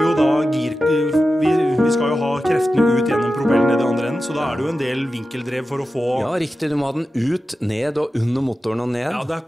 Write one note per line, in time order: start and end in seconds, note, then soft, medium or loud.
0.00 0.11 G#4 medium
0.17 0.68 D#4 medium
0.81 1.07 A#4 soft
1.13 1.39 D#4 medium
1.45 1.71 F#4 soft
1.78 2.31 A#3 soft
2.44 2.71 F#4 soft
2.77 3.04 A#3 medium
3.11 3.38 G#4 soft
3.45 8.29 A#3 soft
3.45 8.33 C#4 soft
3.53 8.35 F4 soft
3.57 8.37 A#4 soft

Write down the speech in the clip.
jo da gir... Vi, vi skal jo ha kreftene ut gjennom propellen ned i andre enden, så da er det jo en del vinkeldrev for å få ja, riktig. Du må ha den ut, ned og under motoren og ned. Ja, Der